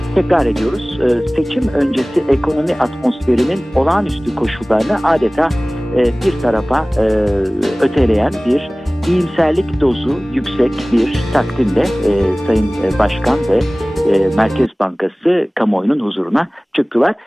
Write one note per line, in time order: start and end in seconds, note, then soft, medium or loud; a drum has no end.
0.00 0.34 A#1 medium
0.00 0.37 A#2 medium
0.00 0.38 D3 medium
0.00 0.38 F3 medium
0.00 0.38 A#3 medium
0.00 0.37 D4 medium
0.00 0.36 A4 loud
0.00 shaker soft
0.37 0.87 A#1 medium
0.37 0.55 F3 soft
0.37 0.55 A#3 soft
0.37 0.55 D4 soft
0.37 0.55 A4 soft
0.37 shaker soft
0.55 0.91 A#2 medium
0.55 0.91 D3 medium
0.55 0.88 F3 medium
0.55 0.89 A#3 medium
0.55 0.90 D4 medium
0.55 0.91 A4 medium
0.55 1.09 A4 medium
0.55 snare loud
0.55 shaker medium
0.74 shaker soft
0.89 1.58 A#1 medium
0.89 1.08 F3 medium
0.89 1.09 A#3 medium
0.89 1.08 D4 medium
0.89 1.10 A4 medium
1.09 1.45 F3 soft
1.09 1.44 A#3 soft
1.09 1.43 D4 soft
1.09 1.82 A#4 medium
1.09 shaker soft
1.27 kick medium
1.27 shaker medium
1.43 1.60 F3 soft
1.43 1.61 A#3 soft
1.43 1.62 D4 soft
1.43 1.61 A4 soft
1.43 snare soft
1.43 shaker soft
1.61 2.29 F2 medium
1.61 1.97 F3 medium
1.61 1.97 A#3 medium
1.61 1.98 D4 medium
1.61 1.98 A4 medium
1.61 kick medium
1.61 shaker soft
1.80 1.98 C5 medium
1.80 shaker soft
1.97 2.33 A#2 medium
1.97 2.33 D3 medium
1.97 2.32 F3 medium
1.97 2.32 A#3 medium
1.97 2.33 D4 medium
1.97 2.34 A4 medium
1.97 2.51 D5 medium
1.97 snare loud
1.97 shaker medium
2.14 shaker soft
2.32 2.99 D#2 medium
2.32 2.50 G3 medium
2.32 2.51 A#3 medium
2.32 2.50 D4 medium
2.32 2.48 G4 medium
2.32 kick medium
2.49 2.68 A#3 soft
2.49 2.68 D4 soft
2.49 2.68 G4 soft
2.49 2.67 D#5 medium
2.49 shaker soft
2.67 3.21 D#3 medium
2.67 3.21 G3 medium
2.67 3.22 A#3 medium
2.67 3.21 D4 medium
2.67 3.19 G4 medium
2.67 3.41 D5 medium
2.67 shaker medium
2.85 shaker medium
3.03 shaker soft
3.20 3.70 D#2 medium
3.20 3.37 A#3 soft
3.20 3.38 D4 soft
3.20 3.38 G4 medium
3.20 shaker medium
3.37 3.73 D#3 medium
3.37 3.71 G3 medium
3.37 3.73 A#3 medium
3.37 3.74 D4 medium
3.37 3.75 G4 medium
3.37 5.12 A#4 medium
3.37 snare loud
3.37 shaker medium
3.56 shaker medium
3.72 4.40 D#2 loud
3.72 3.91 G3 medium
3.72 3.92 A#3 medium
3.72 3.91 D4 medium
3.72 3.89 G4 medium
3.90 4.28 A#3 soft
3.90 4.26 D4 soft
3.90 4.24 G4 soft
3.90 shaker medium
4.09 kick medium
4.09 shaker medium
4.26 4.44 A#3 soft
4.26 4.45 D4 soft
4.26 4.44 G4 medium
4.26 snare soft
4.26 shaker soft
4.44 5.47 A#1 medium
4.44 4.79 G3 medium
4.44 4.80 A#3 medium
4.44 4.80 D4 medium
4.44 4.81 G4 medium
4.44 kick medium
4.44 shaker soft
4.62 shaker soft
4.80 5.15 D#3 medium
4.80 5.13 G3 medium
4.80 5.14 A#3 medium
4.80 5.15 D4 loud
4.80 5.16 G4 medium
4.80 snare medium
4.80 shaker medium
4.97 shaker soft
5.15 5.33 G3 medium
5.15 5.33 A#3 medium
5.15 5.33 D4 medium
5.15 5.31 G4 medium
5.32 5.51 A#3 soft
5.32 5.51 D4 medium
5.32 5.51 G4 soft
5.32 shaker soft
5.50 6.00 A#1 loud
5.50 6.04 A#2 medium
5.50 6.04 D3 medium
5.50 6.04 F3 medium
5.50 6.05 A#3 medium
5.50 6.04 F4 medium
5.50 6.03 A4 loud
5.50 kick loud
5.50 shaker medium
5.69 shaker soft
6.04 6.53 A#1 medium
6.04 6.21 F3 soft
6.04 6.22 A#3 soft
6.04 6.22 F4 medium
6.04 6.22 A4 medium
6.04 shaker medium
6.21 6.57 A#2 medium
6.21 6.57 D3 medium
6.21 6.54 F3 medium
6.21 6.56 A#3 medium
6.21 6.57 F4 medium
6.21 6.77 A4 medium
6.21 6.58 A4 medium
6.21 snare loud
6.21 shaker medium
6.39 shaker medium
6.56 7.23 A#1 medium
6.56 6.74 F3 medium
6.56 6.75 A#3 medium
6.56 6.73 F4 medium
6.56 6.72 A4 medium
6.73 7.10 F3 soft
6.73 7.09 A#3 soft
6.73 7.08 F4 soft
6.73 7.07 A4 soft
6.73 7.63 C5 medium
6.73 shaker soft
6.92 kick medium
6.92 shaker medium
7.08 7.25 F3 soft
7.08 7.26 A#3 soft
7.08 7.27 F4 soft
7.08 7.27 A4 medium
7.08 shaker soft
7.26 7.94 F2 medium
7.26 7.62 F3 medium
7.26 7.62 A#3 medium
7.26 7.62 F4 medium
7.26 7.63 A4 medium
7.26 kick medium
7.26 shaker soft
7.45 shaker soft
7.62 7.97 A#2 medium
7.62 7.98 D3 medium
7.62 7.97 F3 medium
7.62 7.97 A#3 medium
7.62 7.98 F4 medium
7.62 7.99 A4 medium
7.62 8.34 D5 medium
7.62 snare loud
7.62 shaker medium
7.79 shaker medium
7.97 8.64 D#2 loud
7.97 8.15 G3 medium
7.97 8.16 A#3 medium
7.97 8.16 D4 medium
7.97 8.14 G4 medium
7.97 kick loud
8.14 8.34 D4 soft
8.14 8.33 G4 soft
8.14 shaker soft
8.18 8.33 A#3 soft
8.32 8.86 D#3 medium
8.32 8.86 G3 medium
8.32 8.86 A#3 medium
8.32 8.84 G4 medium
8.32 8.69 D#5 loud
8.32 shaker medium
8.50 shaker soft
8.70 10.06 D5 medium
8.85 9.35 D#2 medium
8.85 9.02 A#3 soft
8.85 9.03 D4 medium
8.85 9.03 G4 soft
8.85 shaker medium
9.02 9.38 D#3 medium
9.02 9.37 G3 medium
9.02 9.38 A#3 medium
9.02 9.39 D4 medium
9.02 9.39 G4 medium
9.02 snare loud
9.02 shaker medium
9.20 shaker medium
9.38 10.05 D#2 medium
9.38 9.56 G3 medium
9.38 9.57 A#3 medium
9.38 9.56 D4 medium
9.38 9.54 G4 medium
9.55 9.93 A#3 soft
9.55 9.91 D4 soft
9.55 9.90 G4 medium
9.55 shaker medium
9.74 kick medium
9.91 10.08 A#3 soft
9.91 10.09 D4 medium
9.91 10.09 G4 medium
10.08 11.11 A#1 medium
10.08 10.44 G3 medium
10.08 10.44 A#3 medium
10.08 10.45 D4 medium
10.08 10.45 G4 medium
10.44 10.79 D#3 medium
10.44 10.77 G3 loud
10.44 10.78 A#3 medium
10.44 10.79 D4 medium
10.44 10.80 G4 loud
10.78 10.96 G3 medium
10.78 10.97 A#3 medium
10.78 10.96 D4 medium
10.78 10.94 G4 medium
10.78 snare loud
10.95 11.13 A#3 soft
10.95 11.14 D4 medium
10.95 11.14 G4 medium
10.95 snare medium
11.13 12.16 A#1 loud
11.13 11.49 A#2 loud
11.13 11.50 D3 medium
11.13 11.47 F3 loud
11.13 11.48 A#3 loud
11.13 13.58 A#3 medium
11.13 11.49 D4 medium
11.13 11.50 A4 loud
11.13 13.59 A5 medium
11.13 13.58 D6 medium
11.13 kick loud
11.13 crash loud
11.33 shaker medium
11.48 11.67 F3 medium
11.48 11.67 A#3 medium
11.48 11.66 D4 medium
11.48 11.65 A4 medium
11.66 11.83 F3 soft
11.66 11.84 A#3 soft
11.66 11.84 D4 medium
11.66 11.84 A4 medium
11.66 shaker medium
11.83 12.19 A#2 medium
11.83 12.20 D3 medium
11.83 12.17 F3 medium
11.83 12.18 A#3 medium
11.83 12.19 D4 medium
11.83 snare loud
11.83 shaker loud
11.88 11.97 A#4 medium
12.03 shaker medium
12.18 12.87 F2 loud
12.18 12.37 F3 medium
12.18 12.37 A#3 medium
12.18 12.37 D4 medium
12.18 12.36 A4 medium
12.23 12.93 A4 medium
12.37 12.74 F3 soft
12.37 12.73 A#3 soft
12.37 12.72 D4 soft
12.37 12.71 A4 soft
12.37 shaker medium
12.55 kick medium
12.55 shaker medium
12.72 12.88 F3 soft
12.72 12.89 A#3 soft
12.72 12.90 D4 medium
12.72 12.90 A4 medium
12.72 snare soft
12.72 shaker soft
12.89 13.57 A#1 loud
12.89 13.07 F3 medium
12.89 13.08 A#3 medium
12.89 13.07 D4 medium
12.89 13.06 A4 medium
12.89 13.28 C5 medium
12.89 kick medium
12.89 shaker medium
13.07 13.25 F3 soft
13.07 13.25 A#3 medium
13.07 13.26 D4 soft
13.07 13.25 A4 medium
13.07 shaker soft
13.25 13.61 A#2 medium
13.25 13.60 D3 medium
13.25 13.61 F3 medium
13.25 13.61 A#3 medium
13.25 13.61 D4 medium
13.25 13.80 A#4 medium
13.25 snare loud
13.25 shaker medium
13.43 shaker medium
13.60 13.93 D#2 loud
13.60 14.31 D#3 medium
13.60 14.29 G3 medium
13.60 14.31 A#3 medium
13.60 14.66 D4 medium
13.60 14.32 D4 medium
13.60 14.32 G4 medium
13.60 14.66 G5 medium
13.60 14.66 A#5 medium
13.60 kick loud
13.60 crash medium
13.79 13.97 A4 medium
13.79 shaker medium
13.96 14.66 D#2 loud
13.96 14.50 A#4 loud
13.96 shaker medium
14.14 shaker soft
14.30 14.48 G3 medium
14.30 14.49 A#3 medium
14.30 14.49 D4 medium
14.30 14.47 G4 medium
14.30 shaker soft
14.48 14.65 A#3 soft
14.48 14.66 D4 medium
14.48 14.66 G4 medium
14.48 14.66 C5 loud
14.48 shaker medium